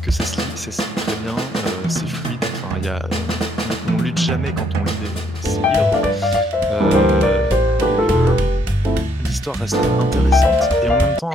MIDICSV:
0, 0, Header, 1, 5, 480
1, 0, Start_track
1, 0, Tempo, 291829
1, 1298, Time_signature, 4, 2, 24, 8
1, 18407, End_track
2, 0, Start_track
2, 0, Title_t, "Grand piano"
2, 0, Program_c, 0, 0
2, 8945, Note_on_c, 0, 53, 54
2, 8958, Note_on_c, 0, 57, 53
2, 8962, Note_on_c, 0, 59, 51
2, 8980, Note_on_c, 0, 62, 62
2, 9224, Note_off_c, 0, 53, 0
2, 9230, Note_off_c, 0, 57, 0
2, 9232, Note_off_c, 0, 59, 0
2, 9241, Note_off_c, 0, 62, 0
2, 9274, Note_on_c, 0, 79, 101
2, 9294, Note_on_c, 0, 76, 77
2, 9425, Note_off_c, 0, 76, 0
2, 9449, Note_on_c, 0, 76, 93
2, 9465, Note_off_c, 0, 79, 0
2, 9483, Note_on_c, 0, 71, 73
2, 9729, Note_on_c, 0, 53, 62
2, 9734, Note_on_c, 0, 57, 54
2, 9742, Note_on_c, 0, 59, 53
2, 9743, Note_off_c, 0, 71, 0
2, 9754, Note_off_c, 0, 76, 0
2, 9755, Note_on_c, 0, 62, 59
2, 9757, Note_on_c, 0, 77, 79
2, 9773, Note_on_c, 0, 74, 70
2, 9840, Note_off_c, 0, 77, 0
2, 9853, Note_off_c, 0, 74, 0
2, 9908, Note_off_c, 0, 53, 0
2, 9911, Note_off_c, 0, 57, 0
2, 9915, Note_off_c, 0, 59, 0
2, 9920, Note_on_c, 0, 74, 90
2, 9921, Note_off_c, 0, 62, 0
2, 9948, Note_on_c, 0, 71, 72
2, 10002, Note_off_c, 0, 74, 0
2, 10030, Note_off_c, 0, 71, 0
2, 10234, Note_on_c, 0, 77, 90
2, 10250, Note_on_c, 0, 74, 73
2, 10407, Note_off_c, 0, 77, 0
2, 10416, Note_off_c, 0, 74, 0
2, 10435, Note_on_c, 0, 77, 91
2, 10455, Note_on_c, 0, 74, 75
2, 10517, Note_off_c, 0, 77, 0
2, 10537, Note_off_c, 0, 74, 0
2, 10740, Note_on_c, 0, 76, 76
2, 10754, Note_on_c, 0, 72, 65
2, 11189, Note_on_c, 0, 52, 81
2, 11189, Note_on_c, 0, 55, 74
2, 11202, Note_on_c, 0, 58, 74
2, 11205, Note_on_c, 0, 62, 86
2, 11356, Note_off_c, 0, 72, 0
2, 11414, Note_off_c, 0, 76, 0
2, 11414, Note_on_c, 0, 72, 89
2, 11429, Note_on_c, 0, 67, 72
2, 11822, Note_off_c, 0, 52, 0
2, 11822, Note_off_c, 0, 55, 0
2, 11829, Note_off_c, 0, 58, 0
2, 11830, Note_off_c, 0, 62, 0
2, 11853, Note_off_c, 0, 67, 0
2, 11889, Note_on_c, 0, 74, 85
2, 11892, Note_off_c, 0, 72, 0
2, 11895, Note_on_c, 0, 70, 71
2, 12323, Note_off_c, 0, 74, 0
2, 12326, Note_off_c, 0, 70, 0
2, 12358, Note_on_c, 0, 72, 83
2, 12367, Note_on_c, 0, 67, 62
2, 12798, Note_off_c, 0, 72, 0
2, 12802, Note_off_c, 0, 67, 0
2, 12823, Note_on_c, 0, 53, 51
2, 12830, Note_on_c, 0, 57, 51
2, 12844, Note_on_c, 0, 71, 84
2, 12850, Note_on_c, 0, 62, 64
2, 12851, Note_on_c, 0, 59, 49
2, 12869, Note_on_c, 0, 67, 72
2, 13086, Note_off_c, 0, 53, 0
2, 13089, Note_off_c, 0, 57, 0
2, 13100, Note_off_c, 0, 59, 0
2, 13100, Note_off_c, 0, 62, 0
2, 13119, Note_off_c, 0, 67, 0
2, 13133, Note_on_c, 0, 69, 87
2, 13134, Note_off_c, 0, 71, 0
2, 13147, Note_on_c, 0, 65, 68
2, 13274, Note_off_c, 0, 69, 0
2, 13299, Note_on_c, 0, 69, 86
2, 13302, Note_off_c, 0, 65, 0
2, 13327, Note_on_c, 0, 65, 67
2, 13588, Note_off_c, 0, 65, 0
2, 13599, Note_on_c, 0, 71, 73
2, 13602, Note_off_c, 0, 69, 0
2, 13625, Note_on_c, 0, 67, 59
2, 14044, Note_off_c, 0, 71, 0
2, 14058, Note_off_c, 0, 67, 0
2, 14552, Note_on_c, 0, 57, 55
2, 14554, Note_on_c, 0, 53, 58
2, 14559, Note_on_c, 0, 60, 50
2, 14573, Note_on_c, 0, 64, 60
2, 14723, Note_off_c, 0, 57, 0
2, 14724, Note_off_c, 0, 53, 0
2, 14727, Note_off_c, 0, 60, 0
2, 14734, Note_off_c, 0, 64, 0
2, 15983, Note_on_c, 0, 53, 74
2, 15992, Note_on_c, 0, 57, 72
2, 15998, Note_on_c, 0, 59, 72
2, 16011, Note_on_c, 0, 62, 82
2, 16620, Note_off_c, 0, 53, 0
2, 16624, Note_off_c, 0, 57, 0
2, 16627, Note_off_c, 0, 59, 0
2, 16633, Note_off_c, 0, 62, 0
2, 16669, Note_on_c, 0, 52, 56
2, 16671, Note_on_c, 0, 55, 54
2, 16674, Note_on_c, 0, 58, 50
2, 16684, Note_on_c, 0, 62, 54
2, 16929, Note_off_c, 0, 52, 0
2, 16930, Note_off_c, 0, 55, 0
2, 16931, Note_off_c, 0, 58, 0
2, 16936, Note_off_c, 0, 62, 0
2, 16979, Note_on_c, 0, 79, 101
2, 17000, Note_on_c, 0, 76, 80
2, 17132, Note_off_c, 0, 76, 0
2, 17157, Note_on_c, 0, 76, 102
2, 17160, Note_off_c, 0, 79, 0
2, 17187, Note_on_c, 0, 72, 77
2, 17422, Note_off_c, 0, 76, 0
2, 17436, Note_on_c, 0, 77, 83
2, 17438, Note_off_c, 0, 72, 0
2, 17454, Note_on_c, 0, 74, 76
2, 17595, Note_off_c, 0, 74, 0
2, 17610, Note_off_c, 0, 77, 0
2, 17620, Note_on_c, 0, 74, 77
2, 17646, Note_on_c, 0, 70, 71
2, 17906, Note_off_c, 0, 70, 0
2, 17920, Note_off_c, 0, 74, 0
2, 17927, Note_on_c, 0, 77, 101
2, 17945, Note_on_c, 0, 74, 80
2, 18376, Note_off_c, 0, 74, 0
2, 18407, Note_off_c, 0, 77, 0
2, 18407, End_track
3, 0, Start_track
3, 0, Title_t, "Upright bass"
3, 0, Program_c, 1, 32
3, 8969, Note_on_c, 1, 43, 74
3, 9435, Note_off_c, 1, 43, 0
3, 9445, Note_on_c, 1, 44, 90
3, 9716, Note_off_c, 1, 44, 0
3, 9930, Note_on_c, 1, 43, 84
3, 10396, Note_off_c, 1, 43, 0
3, 10406, Note_on_c, 1, 41, 82
3, 10878, Note_off_c, 1, 41, 0
3, 10890, Note_on_c, 1, 40, 84
3, 11361, Note_off_c, 1, 40, 0
3, 11375, Note_on_c, 1, 38, 85
3, 11839, Note_off_c, 1, 38, 0
3, 11849, Note_on_c, 1, 36, 84
3, 12321, Note_off_c, 1, 36, 0
3, 12344, Note_on_c, 1, 33, 91
3, 12805, Note_off_c, 1, 33, 0
3, 12815, Note_on_c, 1, 31, 76
3, 13285, Note_off_c, 1, 31, 0
3, 13305, Note_on_c, 1, 28, 94
3, 13770, Note_off_c, 1, 28, 0
3, 13787, Note_on_c, 1, 29, 79
3, 14251, Note_off_c, 1, 29, 0
3, 14260, Note_on_c, 1, 31, 83
3, 14728, Note_off_c, 1, 31, 0
3, 14740, Note_on_c, 1, 38, 84
3, 15204, Note_off_c, 1, 38, 0
3, 15214, Note_on_c, 1, 36, 88
3, 15490, Note_off_c, 1, 36, 0
3, 15693, Note_on_c, 1, 31, 82
3, 16159, Note_off_c, 1, 31, 0
3, 16168, Note_on_c, 1, 35, 94
3, 16632, Note_off_c, 1, 35, 0
3, 16642, Note_on_c, 1, 36, 83
3, 17118, Note_off_c, 1, 36, 0
3, 17130, Note_on_c, 1, 38, 82
3, 17594, Note_off_c, 1, 38, 0
3, 17604, Note_on_c, 1, 40, 82
3, 18078, Note_off_c, 1, 40, 0
3, 18088, Note_on_c, 1, 41, 83
3, 18407, Note_off_c, 1, 41, 0
3, 18407, End_track
4, 0, Start_track
4, 0, Title_t, "Muted upright bass strokes"
4, 9726, Note_on_c, 9, 29, 37
4, 9891, Note_off_c, 9, 29, 0
4, 15503, Note_on_c, 9, 29, 35
4, 15667, Note_off_c, 9, 29, 0
4, 18407, End_track
5, 0, Start_track
5, 0, Title_t, "Drums"
5, 140, Note_on_c, 9, 36, 81
5, 304, Note_off_c, 9, 36, 0
5, 326, Note_on_c, 9, 38, 97
5, 491, Note_off_c, 9, 38, 0
5, 626, Note_on_c, 9, 38, 105
5, 790, Note_off_c, 9, 38, 0
5, 813, Note_on_c, 9, 44, 57
5, 977, Note_off_c, 9, 44, 0
5, 1293, Note_on_c, 9, 38, 112
5, 1458, Note_off_c, 9, 38, 0
5, 1591, Note_on_c, 9, 38, 102
5, 1756, Note_off_c, 9, 38, 0
5, 1765, Note_on_c, 9, 44, 62
5, 1768, Note_on_c, 9, 38, 99
5, 1930, Note_off_c, 9, 44, 0
5, 1933, Note_off_c, 9, 38, 0
5, 2074, Note_on_c, 9, 38, 41
5, 2239, Note_off_c, 9, 38, 0
5, 2257, Note_on_c, 9, 38, 94
5, 2421, Note_off_c, 9, 38, 0
5, 2543, Note_on_c, 9, 38, 110
5, 2707, Note_off_c, 9, 38, 0
5, 2724, Note_on_c, 9, 44, 56
5, 2727, Note_on_c, 9, 38, 101
5, 2888, Note_off_c, 9, 44, 0
5, 2891, Note_off_c, 9, 38, 0
5, 3030, Note_on_c, 9, 48, 93
5, 3194, Note_off_c, 9, 48, 0
5, 3217, Note_on_c, 9, 47, 102
5, 3382, Note_off_c, 9, 47, 0
5, 3508, Note_on_c, 9, 38, 50
5, 3673, Note_off_c, 9, 38, 0
5, 3692, Note_on_c, 9, 44, 62
5, 3696, Note_on_c, 9, 47, 100
5, 3857, Note_off_c, 9, 44, 0
5, 3860, Note_off_c, 9, 47, 0
5, 3981, Note_on_c, 9, 38, 109
5, 4145, Note_off_c, 9, 38, 0
5, 4167, Note_on_c, 9, 38, 53
5, 4332, Note_off_c, 9, 38, 0
5, 4449, Note_on_c, 9, 43, 97
5, 4614, Note_off_c, 9, 43, 0
5, 4644, Note_on_c, 9, 44, 56
5, 4809, Note_off_c, 9, 44, 0
5, 5121, Note_on_c, 9, 38, 106
5, 5286, Note_off_c, 9, 38, 0
5, 5412, Note_on_c, 9, 38, 101
5, 5576, Note_off_c, 9, 38, 0
5, 5601, Note_on_c, 9, 44, 62
5, 5604, Note_on_c, 9, 38, 100
5, 5765, Note_off_c, 9, 44, 0
5, 5768, Note_off_c, 9, 38, 0
5, 5890, Note_on_c, 9, 38, 104
5, 6054, Note_off_c, 9, 38, 0
5, 6087, Note_on_c, 9, 38, 97
5, 6252, Note_off_c, 9, 38, 0
5, 6378, Note_on_c, 9, 48, 105
5, 6542, Note_off_c, 9, 48, 0
5, 6554, Note_on_c, 9, 44, 52
5, 6557, Note_on_c, 9, 48, 100
5, 6719, Note_off_c, 9, 44, 0
5, 6722, Note_off_c, 9, 48, 0
5, 6851, Note_on_c, 9, 48, 111
5, 7015, Note_off_c, 9, 48, 0
5, 7044, Note_on_c, 9, 43, 114
5, 7209, Note_off_c, 9, 43, 0
5, 7340, Note_on_c, 9, 43, 98
5, 7505, Note_off_c, 9, 43, 0
5, 7518, Note_on_c, 9, 44, 62
5, 7521, Note_on_c, 9, 43, 103
5, 7682, Note_off_c, 9, 44, 0
5, 7685, Note_off_c, 9, 43, 0
5, 7809, Note_on_c, 9, 43, 102
5, 7973, Note_off_c, 9, 43, 0
5, 7997, Note_on_c, 9, 38, 99
5, 8161, Note_off_c, 9, 38, 0
5, 8290, Note_on_c, 9, 38, 45
5, 8454, Note_off_c, 9, 38, 0
5, 8482, Note_on_c, 9, 44, 59
5, 8485, Note_on_c, 9, 38, 52
5, 8646, Note_off_c, 9, 44, 0
5, 8650, Note_off_c, 9, 38, 0
5, 8785, Note_on_c, 9, 38, 36
5, 8949, Note_off_c, 9, 38, 0
5, 8968, Note_on_c, 9, 36, 23
5, 8969, Note_on_c, 9, 51, 63
5, 9133, Note_off_c, 9, 36, 0
5, 9133, Note_off_c, 9, 51, 0
5, 9443, Note_on_c, 9, 44, 54
5, 9443, Note_on_c, 9, 51, 72
5, 9450, Note_on_c, 9, 36, 20
5, 9608, Note_off_c, 9, 44, 0
5, 9608, Note_off_c, 9, 51, 0
5, 9615, Note_off_c, 9, 36, 0
5, 9741, Note_on_c, 9, 51, 41
5, 9744, Note_on_c, 9, 38, 32
5, 9905, Note_off_c, 9, 51, 0
5, 9909, Note_off_c, 9, 38, 0
5, 9931, Note_on_c, 9, 51, 52
5, 9933, Note_on_c, 9, 36, 23
5, 10095, Note_off_c, 9, 51, 0
5, 10097, Note_off_c, 9, 36, 0
5, 10400, Note_on_c, 9, 44, 53
5, 10400, Note_on_c, 9, 51, 59
5, 10412, Note_on_c, 9, 36, 22
5, 10565, Note_off_c, 9, 44, 0
5, 10565, Note_off_c, 9, 51, 0
5, 10576, Note_off_c, 9, 36, 0
5, 10703, Note_on_c, 9, 51, 38
5, 10867, Note_off_c, 9, 51, 0
5, 10891, Note_on_c, 9, 51, 60
5, 10895, Note_on_c, 9, 36, 23
5, 11056, Note_off_c, 9, 51, 0
5, 11059, Note_off_c, 9, 36, 0
5, 11367, Note_on_c, 9, 44, 61
5, 11367, Note_on_c, 9, 51, 72
5, 11377, Note_on_c, 9, 36, 17
5, 11531, Note_off_c, 9, 44, 0
5, 11531, Note_off_c, 9, 51, 0
5, 11541, Note_off_c, 9, 36, 0
5, 11661, Note_on_c, 9, 51, 46
5, 11826, Note_off_c, 9, 51, 0
5, 11858, Note_on_c, 9, 51, 56
5, 11862, Note_on_c, 9, 36, 17
5, 12023, Note_off_c, 9, 51, 0
5, 12026, Note_off_c, 9, 36, 0
5, 12345, Note_on_c, 9, 36, 20
5, 12345, Note_on_c, 9, 44, 56
5, 12345, Note_on_c, 9, 51, 64
5, 12510, Note_off_c, 9, 36, 0
5, 12510, Note_off_c, 9, 44, 0
5, 12510, Note_off_c, 9, 51, 0
5, 12822, Note_on_c, 9, 51, 67
5, 12825, Note_on_c, 9, 36, 26
5, 12986, Note_off_c, 9, 51, 0
5, 12990, Note_off_c, 9, 36, 0
5, 13303, Note_on_c, 9, 44, 46
5, 13303, Note_on_c, 9, 51, 69
5, 13306, Note_on_c, 9, 36, 22
5, 13467, Note_off_c, 9, 44, 0
5, 13467, Note_off_c, 9, 51, 0
5, 13470, Note_off_c, 9, 36, 0
5, 13600, Note_on_c, 9, 51, 40
5, 13764, Note_off_c, 9, 51, 0
5, 13785, Note_on_c, 9, 51, 60
5, 13786, Note_on_c, 9, 36, 23
5, 13950, Note_off_c, 9, 36, 0
5, 13950, Note_off_c, 9, 51, 0
5, 14259, Note_on_c, 9, 44, 53
5, 14259, Note_on_c, 9, 51, 64
5, 14264, Note_on_c, 9, 36, 19
5, 14423, Note_off_c, 9, 44, 0
5, 14423, Note_off_c, 9, 51, 0
5, 14428, Note_off_c, 9, 36, 0
5, 14552, Note_on_c, 9, 51, 41
5, 14717, Note_off_c, 9, 51, 0
5, 14742, Note_on_c, 9, 36, 23
5, 14745, Note_on_c, 9, 51, 62
5, 14907, Note_off_c, 9, 36, 0
5, 14910, Note_off_c, 9, 51, 0
5, 15216, Note_on_c, 9, 44, 61
5, 15216, Note_on_c, 9, 51, 59
5, 15219, Note_on_c, 9, 36, 22
5, 15381, Note_off_c, 9, 44, 0
5, 15381, Note_off_c, 9, 51, 0
5, 15383, Note_off_c, 9, 36, 0
5, 15511, Note_on_c, 9, 51, 46
5, 15676, Note_off_c, 9, 51, 0
5, 15691, Note_on_c, 9, 51, 57
5, 15696, Note_on_c, 9, 36, 21
5, 15855, Note_off_c, 9, 51, 0
5, 15861, Note_off_c, 9, 36, 0
5, 15992, Note_on_c, 9, 38, 60
5, 16156, Note_off_c, 9, 38, 0
5, 16166, Note_on_c, 9, 44, 52
5, 16166, Note_on_c, 9, 51, 65
5, 16173, Note_on_c, 9, 36, 22
5, 16330, Note_off_c, 9, 44, 0
5, 16330, Note_off_c, 9, 51, 0
5, 16337, Note_off_c, 9, 36, 0
5, 16462, Note_on_c, 9, 51, 40
5, 16627, Note_off_c, 9, 51, 0
5, 16651, Note_on_c, 9, 51, 65
5, 16652, Note_on_c, 9, 36, 23
5, 16815, Note_off_c, 9, 51, 0
5, 16816, Note_off_c, 9, 36, 0
5, 17130, Note_on_c, 9, 36, 18
5, 17130, Note_on_c, 9, 44, 57
5, 17130, Note_on_c, 9, 51, 65
5, 17289, Note_on_c, 9, 38, 30
5, 17294, Note_off_c, 9, 36, 0
5, 17295, Note_off_c, 9, 44, 0
5, 17295, Note_off_c, 9, 51, 0
5, 17409, Note_on_c, 9, 51, 48
5, 17451, Note_off_c, 9, 38, 0
5, 17451, Note_on_c, 9, 38, 41
5, 17573, Note_off_c, 9, 51, 0
5, 17609, Note_on_c, 9, 36, 23
5, 17609, Note_on_c, 9, 51, 60
5, 17613, Note_off_c, 9, 38, 0
5, 17613, Note_on_c, 9, 38, 34
5, 17773, Note_off_c, 9, 36, 0
5, 17774, Note_off_c, 9, 51, 0
5, 17777, Note_off_c, 9, 38, 0
5, 17901, Note_on_c, 9, 36, 51
5, 18065, Note_off_c, 9, 36, 0
5, 18089, Note_on_c, 9, 36, 20
5, 18089, Note_on_c, 9, 44, 51
5, 18089, Note_on_c, 9, 51, 69
5, 18253, Note_off_c, 9, 36, 0
5, 18254, Note_off_c, 9, 44, 0
5, 18254, Note_off_c, 9, 51, 0
5, 18407, End_track
0, 0, End_of_file